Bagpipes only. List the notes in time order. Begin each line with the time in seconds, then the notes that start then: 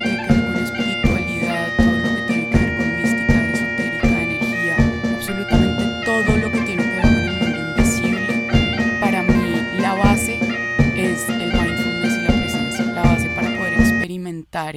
Already playing: A#2
0.03 G5
0.19 G5 A5
0.29 F5
0.75 F5 G5
1.03 D5
1.50 D#5 F5
2.29 D5
2.54 A#4
4.00 D5 F5
4.53 D#5
4.78 D5
5.28 F5
5.49 F5 G5
6.03 D#5
6.26 D5
6.41 D#5
6.46 D5
6.57 C5 D5
6.78 A#4
6.99 G5 A5
7.28 F5
7.47 G5
7.54 F5
7.78 D5
8.13 D#5 F5
8.29 D5
8.49 F5 G5
8.73 G5
8.78 D#5
9.03 D5
9.28 A#4
9.35 C5
9.43 A#4
9.79 C5
9.96 D#5
10.03 D5
10.50 D#5 F5
10.79 D5
11.04 D#5
11.29 F5
11.51 F5 G5
11.60 D#5
11.68 F5
12.04 G5
12.29 F5
12.75 G5
12.79 F5
13.04 D5
13.46 F5
13.54 D#5